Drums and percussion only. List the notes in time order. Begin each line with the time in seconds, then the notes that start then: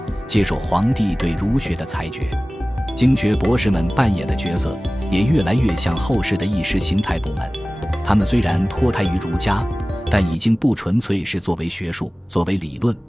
0.08 kick, closed hi-hat
0.36 kick
0.53 closed hi-hat
0.64 kick, closed hi-hat
0.73 closed hi-hat
0.83 closed hi-hat
0.92 kick
1.10 closed hi-hat
1.20 cross-stick, closed hi-hat
1.38 kick
1.66 kick, closed hi-hat
1.76 closed hi-hat
1.94 kick
2.22 kick, closed hi-hat
2.32 kick, closed hi-hat, claves
2.78 kick
2.88 closed hi-hat, claves
3.06 kick
3.34 kick, closed hi-hat, claves
3.45 cross-stick, closed hi-hat
3.62 kick
3.90 closed hi-hat, claves
4.01 kick, closed hi-hat
4.29 kick
4.46 closed hi-hat, claves
4.57 kick, closed hi-hat
4.85 kick, claves
5.02 closed hi-hat
5.13 closed hi-hat
5.30 kick
5.41 claves
5.58 kick, closed hi-hat
5.69 cross-stick, closed hi-hat
5.78 cross-stick
5.86 kick, cross-stick
5.92 cross-stick
5.97 claves
6.14 kick, closed hi-hat
6.25 closed hi-hat
6.42 claves
6.53 kick
6.70 closed hi-hat
6.73 closed hi-hat
6.76 closed hi-hat
6.78 closed hi-hat
6.81 kick, closed hi-hat
6.85 closed hi-hat
6.90 closed hi-hat
6.94 closed hi-hat
6.98 claves
7.04 claves
7.09 kick, claves
7.18 claves
7.26 closed hi-hat
7.37 kick, closed hi-hat
7.54 claves
7.83 kick, closed hi-hat
7.90 kick, cross-stick, closed hi-hat, claves
8.11 kick
8.39 kick, closed hi-hat
8.44 kick
8.49 kick, closed hi-hat, claves
8.58 kick
8.67 kick
8.95 closed hi-hat
9.05 kick, closed hi-hat, claves
9.33 kick
9.51 closed hi-hat, claves
9.61 kick, closed hi-hat
9.71 kick
9.80 kick
9.89 kick
10.07 claves
10.17 cross-stick, closed hi-hat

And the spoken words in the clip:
接受皇帝对儒学的裁决。经学博士们扮演的角色也越来越像后世的意识形态部门。他们虽然脱胎于儒家，但已经不纯粹是作为学术、作为理论。